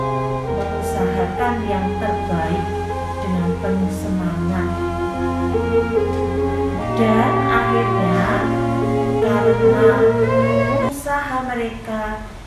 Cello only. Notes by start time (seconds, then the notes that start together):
Already playing: C3
0.49 E2
1.42 F2
4.29 F2
5.12 F2
5.97 F2
6.79 A#2
7.60 A#2
8.42 A#2
9.23 A#2
10.03 A#2
10.82 A#2